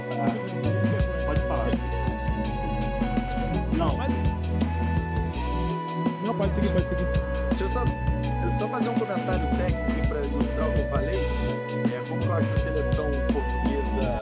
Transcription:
Already playing: B2 A3 B3 D4 F#4 B4 C#5
0.11 closed hi-hat
0.27 snare, closed hi-hat, shaker
0.47 closed hi-hat
0.62 G#2 B2 A3 D4 C#5 D5, closed hi-hat
0.84 snare
0.99 B1 B3 C#5, kick, closed hi-hat
1.19 closed hi-hat
1.36 kick, closed hi-hat
1.55 closed hi-hat
1.72 A5, snare, closed hi-hat, shaker
1.92 closed hi-hat
2.06 B2 A3 D#4, kick, closed hi-hat
2.10 G#3 C#5
2.28 kick
2.44 F#1 G#5, closed hi-hat
2.81 closed hi-hat
3.01 F#5, snare
3.17 snare, closed hi-hat, shaker
3.36 snare
3.50 B1 E3 D4 F#4, closed hi-hat
3.55 G#3 G#5
3.72 snare
3.88 E2 D4 E4 F#4, kick, closed hi-hat
3.92 A5
4.08 snare
4.25 kick, closed hi-hat
4.43 closed hi-hat
4.61 snare, closed hi-hat, shaker
4.65 A5
4.81 snare
4.96 E3 D4 F#4 A4, kick, closed hi-hat
5.16 kick
5.33 B1 B5, open hi-hat
5.52 E3 D4 F#4 B4
5.68 E3 D4 F#4 G#4, closed hi-hat
5.87 E3 D4 F#4 B4, closed hi-hat
6.04 E3 D4 F#4 C#5, snare, closed hi-hat, shaker
6.25 closed hi-hat
6.42 D2 D#5, closed hi-hat
6.51 C#5
6.62 snare
6.78 B1 B3 D4 A4 B4, kick, closed hi-hat
6.98 closed hi-hat
7.14 kick, closed hi-hat
7.34 closed hi-hat
7.51 A5, snare, closed hi-hat, shaker
7.71 closed hi-hat
7.84 B2 A3, kick, closed hi-hat
7.88 D4 C#5
8.07 kick
8.23 G#5, closed hi-hat
8.59 closed hi-hat
8.80 F#5, snare
8.96 snare, closed hi-hat, shaker
9.16 snare
9.28 C#2 B2 A3
9.32 D4 B4 F#5, closed hi-hat
9.52 snare
9.68 B1 E5, kick, closed hi-hat
9.88 snare
10.04 kick, closed hi-hat
10.23 closed hi-hat
10.39 D5, snare, closed hi-hat, shaker
10.60 snare
10.74 B2 A3 D4 C#5, kick, closed hi-hat
10.95 kick
11.13 B4, open hi-hat
11.30 B2 A3 D4 D5
11.47 B2 A3 D4 C#5, closed hi-hat
11.69 closed hi-hat
11.85 snare, closed hi-hat, shaker
12.05 closed hi-hat
12.19 G#2 B2 A3 D4 D5, closed hi-hat
12.24 C#5
12.41 snare
12.56 B1 B3 F#4, kick, closed hi-hat
12.76 closed hi-hat
12.92 kick, closed hi-hat
13.13 closed hi-hat
13.29 A5, snare, closed hi-hat, shaker
13.49 closed hi-hat
13.62 B2 A3 D#4, snare, closed hi-hat
13.66 G#3 C#5
13.85 closed hi-hat
14.01 F#1 G#5, closed hi-hat

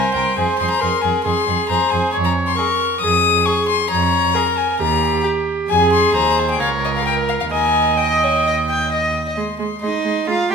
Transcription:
Already playing: A#4 C5 G#5
0.15 C2 A#4 G5
0.36 F2 G#4 C5 G#5
0.59 F2 G#4 C6
0.70 A#5
0.80 F2 G#4 A#4 C6
1.02 F2 G#4 G#5
1.24 F2 G#4 C6
1.47 F2 G#4
1.69 F2 G#4 C5 A#5
1.90 F2 G#4 G#5
2.12 F2 C#5 G#5
2.24 A#5
2.47 C6
2.56 G#4 A#4 C#6
3.01 F2 G#4 D#6
3.45 G#4 C#6
3.69 C6
3.90 F2 C#5 A#5
4.34 G#4 A#4
4.57 G#5
4.79 D#2 G4 A#5
5.24 G4
5.68 F2 G#4 G#5
5.93 C6
6.14 D#2 C5 A#5
6.39 G#5
6.51 G5
6.59 C#2 A#4 C#5 F5
6.85 D#5
6.96 F5
7.05 A#4 G5
7.29 F5
7.40 F5
7.51 D#2 A#4 D#5 G#5
7.98 D#5 G5
8.24 C#5
8.47 D#5
8.69 G5
8.93 D#5
9.28 D#5
9.37 G#3 C6
9.59 G#3 C6
9.81 G#3 D#4 D#5 C6
10.05 G#3 C6
10.27 G#3 F4 F5 A#5
10.50 G#3 G4 A#5

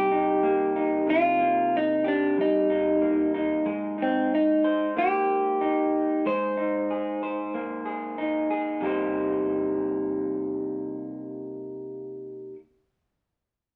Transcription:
Already playing: C3 G3 A#3 D#4 G4
0.11 D#4
0.43 A#3
0.76 D#4
1.07 C3 F4
1.39 A#3
1.77 D#4
2.04 D4 G4
2.38 G3 D#4
2.70 D#4
3.02 A#3
3.34 D#4
3.66 G#3
3.98 D#4
4.02 C4
4.35 D#4
4.64 C5
4.97 A#3 G4
5.61 D#4
6.26 G#3 C5
6.57 D#4
6.90 G#4
7.23 C5
7.54 A#3
7.86 G#4
8.18 D#4
8.51 G#4
8.81 C3 G3 A#3 D#4
8.86 G4 C5

